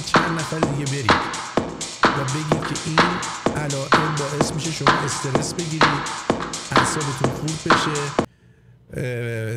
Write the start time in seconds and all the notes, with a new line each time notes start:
0.04 closed hi-hat, shaker
0.15 kick, clap, closed hi-hat, shaker
0.27 closed hi-hat, shaker
0.39 open hi-hat, ride, shaker
0.51 closed hi-hat, shaker
0.63 kick, closed hi-hat, shaker
0.75 shaker
0.86 open hi-hat, ride, shaker
0.98 closed hi-hat, shaker
1.10 kick, clap, closed hi-hat, shaker
1.22 closed hi-hat, shaker
1.34 open hi-hat, ride, shaker
1.45 closed hi-hat, shaker
1.57 kick, closed hi-hat, shaker
1.69 closed hi-hat, shaker
1.81 open hi-hat, ride, shaker
1.93 closed hi-hat, shaker
2.04 kick, clap, closed hi-hat, shaker
2.16 closed hi-hat, shaker
2.28 open hi-hat, ride, shaker
2.40 closed hi-hat, shaker
2.52 kick, closed hi-hat, shaker
2.63 clap, shaker
2.75 open hi-hat, ride, shaker
2.87 closed hi-hat, shaker
2.99 kick, clap, closed hi-hat, shaker
3.11 closed hi-hat, shaker
3.23 open hi-hat, ride, shaker
3.34 closed hi-hat, shaker
3.46 kick, closed hi-hat, shaker
3.58 closed hi-hat, shaker
3.70 open hi-hat, ride, shaker
3.82 closed hi-hat, shaker
3.93 kick, clap, closed hi-hat, shaker
4.05 closed hi-hat, shaker
4.17 open hi-hat, ride, shaker
4.29 closed hi-hat, shaker
4.41 kick, closed hi-hat, shaker
4.53 shaker
4.64 open hi-hat, ride, shaker
4.76 closed hi-hat, shaker
4.88 kick, clap, closed hi-hat, shaker
5.00 closed hi-hat, shaker
5.12 open hi-hat, ride, shaker
5.23 closed hi-hat, shaker
5.35 kick, closed hi-hat, shaker
5.47 closed hi-hat, shaker
5.59 open hi-hat, ride, shaker
5.71 closed hi-hat, shaker
5.82 kick, clap, closed hi-hat, shaker
5.94 closed hi-hat, shaker
6.06 open hi-hat, ride, shaker
6.18 closed hi-hat, shaker
6.30 kick, closed hi-hat, shaker
6.41 clap, closed hi-hat, shaker
6.53 open hi-hat, ride, shaker
6.65 closed hi-hat, shaker
6.77 kick, clap, closed hi-hat, shaker
6.89 closed hi-hat, shaker
7.01 open hi-hat, ride, shaker
7.12 closed hi-hat, shaker
7.24 kick, closed hi-hat, shaker
7.36 closed hi-hat, shaker
7.48 open hi-hat, ride, shaker
7.60 closed hi-hat, shaker
7.71 kick, clap, closed hi-hat, shaker
7.83 closed hi-hat, shaker
7.95 open hi-hat, ride, shaker
8.07 closed hi-hat, shaker
8.19 kick, closed hi-hat, shaker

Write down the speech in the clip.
چند نفر دیگه برید و بگید که این علائم باعث میشه شما استرس بگیرید اعصابتون خورد بشه